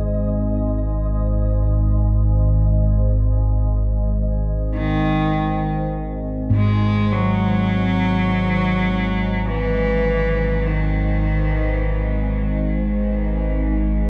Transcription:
Already playing: G#1 G#2 D#3 D#5
4.74 G#1 D#3
6.50 G#2
6.55 G#3
7.12 F#3
9.48 E3
10.66 D#3

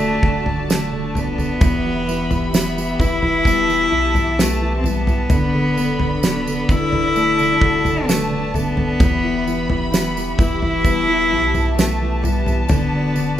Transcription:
Already playing: D1 D3 A3 D4 F#4 D5 A5
0.00 D3, tambourine
0.23 D1 D3 F#4, kick
0.46 D3, floor tom
0.69 D3 A3 D4, snare, tambourine
0.93 D3
1.15 D3 A3 B3, floor tom, tambourine
1.38 D3, floor tom, tambourine
1.61 E1 E2 E3 G4 E5 B5, kick, floor tom, tambourine
1.86 E3
2.07 E3 B3, tambourine
2.31 E3, floor tom, tambourine
2.53 E3 B3 E4, snare, tambourine
2.77 E3, tambourine
2.99 E1 E3 B3 E4, kick, floor tom, tambourine
3.22 E3, floor tom
3.45 G3 B3 A5, kick, tambourine
3.69 E3, tambourine
3.91 B1 E3 E4
4.15 E3, floor tom, tambourine
4.38 E3 A3 B3, snare, tambourine
4.62 E3
4.78 C4
4.84 E3 G3 B3, floor tom, tambourine
5.07 E3, floor tom, tambourine
5.30 D1 D3 A4 D5 B5, floor tom, tambourine
5.55 D3
5.77 D3 B3, tambourine
6.00 D3, floor tom
6.23 D3 B3 F#4, snare, tambourine
6.47 D3, tambourine
6.69 D1 D3 B3 E4, kick, tambourine
6.92 D3, floor tom
7.15 A3 A5, tambourine
7.39 D3, tambourine
7.61 D1 D3 F#4, kick
7.85 D3, floor tom, tambourine
8.07 D3 A3 B3, snare, tambourine
8.32 D3
8.54 D3 A3 B3, floor tom, tambourine
8.77 D3, floor tom
9.00 E1 E2 E3 G4 E5 B5, kick, floor tom, tambourine
9.24 E3
9.47 E3 B3, tambourine
9.70 E3, floor tom
9.92 E3 B3 E4, snare, tambourine
10.17 E3, tambourine
10.38 E1 E3 B3 E4, kick, floor tom, tambourine
10.62 E3, floor tom
10.84 G3 B3 A5, kick, tambourine
11.09 E3
11.31 B1 E3 E4
11.54 E3, floor tom, tambourine
11.77 E3 A3 B3, snare, tambourine
12.02 E3
12.22 E3 G3 B3, floor tom, tambourine
12.46 E3, floor tom, tambourine
12.69 D1 D3 B3 F#4 D5, floor tom, tambourine
12.93 D3
13.15 D3 D4, tambourine

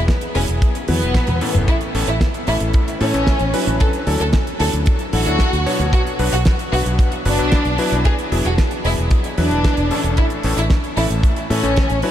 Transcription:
0.08 kick, snare, closed hi-hat
0.21 closed hi-hat
0.35 E1 F#3 B3 C#4 E4 G#4, open hi-hat
0.48 E1, closed hi-hat
0.62 kick, closed hi-hat
0.75 closed hi-hat
0.88 E2 F#3 B3 E4 B4, open hi-hat, high tom
1.02 E1, closed hi-hat
1.14 kick, snare, closed hi-hat, mid tom
1.27 E2, closed hi-hat, mid tom
1.41 A2 E3 A3 C#4 A4, open hi-hat
1.55 E1, closed hi-hat, mid tom
1.68 E4, kick, closed hi-hat
1.81 closed hi-hat
1.94 A1 A2 E3 A3 C#4 A4, open hi-hat
2.07 A1 E4, closed hi-hat
2.21 kick, snare, closed hi-hat
2.34 closed hi-hat
2.47 A1 A2 E3 A3 C#4 E4 A4, open hi-hat
2.60 A1, closed hi-hat
2.74 kick, closed hi-hat
2.88 closed hi-hat
3.01 A2 E3 A3 C#4 A4, open hi-hat
3.14 A1 A2 E3 A3 C#4 A4, closed hi-hat
3.27 kick, snare, closed hi-hat
3.39 A1, closed hi-hat
3.54 F#3 D4 E4 B4, open hi-hat
3.67 A1, closed hi-hat
3.80 A4, kick, closed hi-hat
3.93 closed hi-hat
4.07 D2 F#3 D4 E4 A4, open hi-hat
4.20 D2 A4, closed hi-hat
4.33 kick, snare, closed hi-hat
4.47 closed hi-hat
4.60 D2 F#3 D4 E4 A4, open hi-hat
4.73 D2, closed hi-hat
4.86 kick, closed hi-hat
4.99 closed hi-hat
5.13 A1 F#3 D4 E4 F#4 A4, open hi-hat
5.26 D2 F#3 D4 E4 A4, closed hi-hat
5.39 kick, snare, closed hi-hat
5.53 D2, closed hi-hat
5.66 B2 F#3 B3 D4 C#5, open hi-hat
5.80 D2, closed hi-hat
5.93 F#4, kick, closed hi-hat
6.07 closed hi-hat
6.19 B1 B2 F#3 B3 D4 B4, open hi-hat
6.33 B1 F#4, closed hi-hat
6.45 kick, snare, closed hi-hat
6.59 closed hi-hat
6.72 B1 B2 F#3 B3 D4 F#4 B4, open hi-hat
6.86 B1, closed hi-hat
6.99 kick, closed hi-hat
7.12 closed hi-hat
7.25 F#1 B2 F#3 B3 D4 B4, open hi-hat
7.38 B1 B2 F#3 B3 D4 B4, closed hi-hat
7.52 kick, snare, closed hi-hat
7.65 B1, closed hi-hat
7.78 F#3 B3 E4 B4, open hi-hat
7.92 B1, closed hi-hat
8.05 G#4, kick, closed hi-hat
8.19 closed hi-hat
8.32 E1 F#3 B3 E4 G#4, open hi-hat
8.45 E1 F#4, closed hi-hat
8.58 kick, snare, closed hi-hat
8.71 closed hi-hat
8.85 E1 F#3 B3 E4 G#4, open hi-hat
8.98 E1, closed hi-hat
9.11 kick, closed hi-hat
9.24 closed hi-hat
9.38 E2 F#3 B3 D4 E4 B4, open hi-hat
9.51 E1, closed hi-hat
9.64 kick, snare, closed hi-hat
9.77 E1, closed hi-hat
9.91 A2 E3 A3 C#4 A4, open hi-hat
10.04 E1, closed hi-hat
10.17 E4, kick, closed hi-hat
10.30 closed hi-hat
10.43 A1 A2 E3 A3 C#4 A4, open hi-hat
10.57 A1 E4, closed hi-hat
10.70 kick, snare, closed hi-hat
10.84 closed hi-hat
10.97 A1 A2 E3 A3 C#4 E4 A4, open hi-hat
11.10 A1, closed hi-hat
11.23 kick, closed hi-hat
11.36 closed hi-hat
11.50 A2 E3 A3 C#4 A4, open hi-hat
11.63 A1 A2 E3 A3 C#4 A4, closed hi-hat
11.76 kick, snare, closed hi-hat
11.90 A1, closed hi-hat
12.02 F#3 D4 E4 B4, open hi-hat

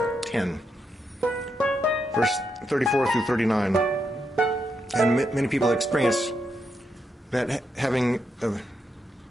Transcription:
Already playing: A#4
1.23 B4
1.60 C#5
1.84 D#5
2.14 G#5
2.22 F#5
2.86 G#5
3.06 A#5 B5
3.75 F#4 D5
4.38 A4 F#5
4.94 F#5
4.99 A4 E5
5.61 F#4 D5
5.92 D5
6.03 F4 C#5

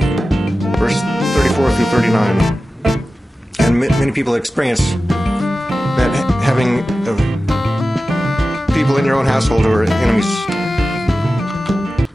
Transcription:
0.01 G2 F3 A#3 D4 F4 A4, kick, closed hi-hat, low conga, claves
0.16 E3, muted clean electric guitar stroke, high conga
0.31 G2 F3 A#3 A4, kick, snare, closed hi-hat
0.47 muted clean electric guitar stroke, snare, closed hi-hat, high conga, claves
0.60 F3 A#3 D4 F4 A4 A#4, closed hi-hat
0.77 G3, muted clean electric guitar stroke, kick, closed hi-hat
0.91 muted clean electric guitar stroke, closed hi-hat, high conga, low conga, claves
1.07 E3 A#3 D4 A4
1.20 D3 A#3 C4 D4 F4 A4 C5, muted clean electric guitar stroke, closed hi-hat
1.37 F2 F3 A#3 D4 A4, kick, closed hi-hat, claves
1.50 F3 A#3 A#4, snare, closed hi-hat, high conga
1.67 G2 A#3 D4 F4 A4, kick, snare
1.80 F3 A#3 D4 A4, closed hi-hat, claves
1.97 A#2 E3, snare, closed hi-hat, high conga
2.10 F3, muted clean electric guitar stroke, closed hi-hat
2.26 G3 A#3 D4 F4 G4 A4
2.39 A1 E3 G3 A3 C4 E4 G4 A4, kick, snare, low conga, claves
2.85 A1 E3 G3 A3 C4 E4 G4 A4, kick, snare, low conga, claves
3.59 A1 E3 G3 A3 C4 E4 G4 A4, kick, snare, low conga, claves
3.88 A1 E3 G3 A3 C4 E4 G4 A4, kick, snare, low conga, claves
3.92 A4
4.79 G2 F3 A#3 D4 A4, kick, closed hi-hat, low conga, claves
4.95 F2 E3, muted clean electric guitar stroke, closed hi-hat
5.09 F3 A#3, muted clean electric guitar stroke, snare, closed hi-hat, high conga
5.25 G3 A#3 D4 A4, kick, closed hi-hat, claves
5.39 D3 D4, muted clean electric guitar stroke, snare, closed hi-hat
5.56 closed hi-hat
5.69 F3 A#3 C4 D4 A4, open hi-hat, high conga, claves
5.85 E3, muted clean electric guitar stroke, low conga
5.99 D3 F3 A#3 D4 A4, kick, closed hi-hat
6.15 muted clean electric guitar stroke, high conga, claves
6.28 G2 F3 A#3, muted clean electric guitar stroke, kick, snare, closed hi-hat
6.44 A#2 A#3 D4 A4, snare, closed hi-hat, low conga
6.58 F3 G3, closed hi-hat, high conga, claves
6.75 E3, muted clean electric guitar stroke, muted fingered electric bass stroke, closed hi-hat
6.87 F3 G3, muted clean electric guitar stroke, closed hi-hat, high conga
7.05 A#3 D4, muted clean electric guitar stroke, closed hi-hat
7.18 A2 E3 C4 E4 G4, kick, closed hi-hat, low conga, claves
7.34 G2 E3, muted clean electric guitar stroke
7.48 D3 C4, muted clean electric guitar stroke, kick, snare, closed hi-hat, high conga
7.65 A2 C4 E4 G4, snare, claves
7.78 C3 E4, muted clean electric guitar stroke, closed hi-hat
7.96 snare
8.08 E3 C4 D4 E4 G4, open hi-hat, high conga, claves
8.25 D3, muted clean electric guitar stroke, closed hi-hat, low conga
8.38 E3 C4 E4 G4, kick, closed hi-hat
8.54 muted clean electric guitar stroke, closed hi-hat, claves
8.68 A2 C3 C4, muted clean electric guitar stroke, kick, snare, closed hi-hat
8.85 C3 C4 E4 G4, snare, closed hi-hat, low conga
8.98 E3 A3, closed hi-hat, high conga, claves
9.14 muted fingered electric bass stroke, muted clean electric guitar stroke, closed hi-hat
9.28 A2, muted clean electric guitar stroke, closed hi-hat, high conga
9.45 D3 C4 E4 G4, kick, closed hi-hat
9.57 G2 F3 A#3 D4 A4, kick, closed hi-hat, low conga, claves
9.75 F2 E3, muted clean electric guitar stroke, closed hi-hat
9.87 F3 E4, muted clean electric guitar stroke, snare, closed hi-hat, high conga
10.05 G3 A#3 D4 A4, kick, closed hi-hat, claves
10.18 F3 G4, muted clean electric guitar stroke, closed hi-hat
10.35 closed hi-hat
10.48 F3 A#3 D4 F4 A4, open hi-hat, high conga, claves
10.64 E3, muted clean electric guitar stroke
10.78 D3 F3 D4 A4, muted clean electric guitar stroke, kick, closed hi-hat
10.95 muted clean electric guitar stroke, high conga, claves
11.08 G2 F3 E4, muted clean electric guitar stroke, kick, snare, closed hi-hat
11.24 A#2 A#3 D4 A4, snare, closed hi-hat, low conga
11.37 F3 D4, closed hi-hat, high conga, claves
11.54 E3, muted fingered electric bass stroke, muted clean electric guitar stroke, closed hi-hat
11.68 F3 G3, muted clean electric guitar stroke, closed hi-hat, high conga
11.85 A#3 D4 A4, closed hi-hat
11.98 A2 E3 C4 E4, muted clean electric guitar stroke, kick, closed hi-hat, low conga, claves

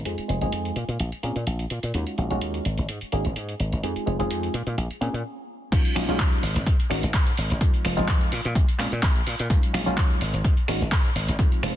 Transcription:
0.05 F2 G#3 C4 D#4 F4 G#4, closed hi-hat
0.18 muted slap bass stroke, closed hi-hat
0.28 F1 G#3 C4 D#4 F4 G#4, closed hi-hat
0.41 F1 G#3 C4 D#4 F4 G#4, closed hi-hat
0.52 F2, closed hi-hat
0.65 closed hi-hat
0.76 A#2, closed hi-hat
0.88 A#2, closed hi-hat
1.00 A#1, closed hi-hat
1.12 closed hi-hat
1.23 A#2 A#3 C4 C#4 F4 G#4, closed hi-hat
1.36 A#2, closed hi-hat
1.47 A#1, closed hi-hat
1.59 closed hi-hat
1.70 A#2, closed hi-hat
1.83 A#2, closed hi-hat
1.94 D#2 G#3 C#4 D#4 F4 F#4, closed hi-hat
2.07 closed hi-hat
2.18 A#1 G#3 C#4 D#4 F4 F#4, closed hi-hat
2.30 A#1 G#3 C#4 D#4 F4 F#4, closed hi-hat
2.41 D#2, closed hi-hat
2.54 closed hi-hat
2.65 G#1, closed hi-hat
2.78 G#1, closed hi-hat
2.89 G#2, closed hi-hat
3.01 muted slap bass stroke, closed hi-hat
3.12 G#1 A#3 C#4 D#4 F#4 G#4, closed hi-hat
3.25 G#1, closed hi-hat
3.36 G#2, closed hi-hat
3.49 closed hi-hat
3.60 G#1, closed hi-hat
3.72 G#1, closed hi-hat
3.83 F2 G#3 C4 D#4 F4 G#4, closed hi-hat
3.96 muted slap bass stroke, closed hi-hat
4.06 F1 G#3 C4 D#4 F4 G#4, closed hi-hat
4.19 F1 G#3 C4 D#4 F4 G#4, closed hi-hat
4.31 F2, closed hi-hat
4.43 closed hi-hat
4.54 A#2, closed hi-hat
4.67 A#2, closed hi-hat
4.77 A#1, closed hi-hat
4.91 closed hi-hat
5.01 A#2 A#3 C4 C#4 F4 G#4, closed hi-hat
5.14 A#2, closed hi-hat
5.72 D#2 F#3 G#3 C#4 D#4 F4, kick, closed hi-hat, crash, shaker
5.85 closed hi-hat, shaker
5.95 A#1 F#3 G#3 C#4 D#4 F4, finger snap, open hi-hat, shaker
6.08 A#1 F#3 G#3 C#4 D#4 F4, closed hi-hat, shaker
6.19 D#2, kick, clap, closed hi-hat, shaker
6.32 closed hi-hat, shaker
6.43 G#1, open hi-hat, shaker
6.55 G#1, closed hi-hat, shaker
6.67 G#2, kick, closed hi-hat, shaker
6.79 muted slap bass stroke, closed hi-hat
6.90 G#1 G#3 A#3 C#4 D#4 F#4, finger snap, open hi-hat, shaker
7.03 G#1, closed hi-hat, shaker
7.14 kick, clap, closed hi-hat, shaker
7.27 closed hi-hat, shaker
7.37 G#1, open hi-hat, shaker
7.50 G#1, closed hi-hat, shaker
7.61 F3 G#3 C4 D#4 F4, kick, closed hi-hat, shaker
7.74 closed hi-hat, shaker
7.85 F1 F3 G#3 C4 D#4 F4, finger snap, open hi-hat, shaker
7.97 F1 F3 G#3 C4 D#4 F4, closed hi-hat, shaker
8.08 kick, clap, closed hi-hat, shaker
8.21 closed hi-hat, shaker
8.32 A#2, open hi-hat, shaker
8.45 A#2, closed hi-hat, shaker
8.55 A#1, kick, closed hi-hat, shaker
8.68 closed hi-hat
8.78 A#2 G#3 A#3 C4 C#4 F4, finger snap, clap, open hi-hat, shaker
8.92 A#2, closed hi-hat, shaker
9.03 A#1, kick, clap, closed hi-hat, shaker
9.16 closed hi-hat, shaker
9.27 A#2, open hi-hat, shaker
9.39 A#2, closed hi-hat, shaker
9.50 D#2 F#3 G#3 C#4 D#4 F4, kick, closed hi-hat, shaker
9.63 closed hi-hat, shaker
9.73 A#1 F#3 G#3 C#4 D#4 F4, finger snap, open hi-hat, shaker
9.86 A#1 F#3 G#3 C#4 D#4 F4, closed hi-hat, shaker
9.97 kick, clap, closed hi-hat, shaker
10.10 closed hi-hat, shaker
10.21 G#1, open hi-hat, shaker
10.34 G#1, closed hi-hat, shaker
10.45 kick, closed hi-hat, shaker
10.57 muted slap bass stroke, closed hi-hat
10.68 G#1 G#3 A#3 C#4 D#4 F#4, finger snap, open hi-hat, shaker
10.81 G#1, closed hi-hat, shaker
10.92 kick, clap, closed hi-hat, shaker
11.05 closed hi-hat, shaker
11.15 G#1, open hi-hat, shaker
11.28 G#1, closed hi-hat, shaker
11.39 F2 F3 G#3 C4 D#4 F4, kick, closed hi-hat, shaker
11.52 muted slap bass stroke, closed hi-hat, shaker
11.63 F1 F3 G#3 C4 D#4 F4, finger snap, open hi-hat, shaker

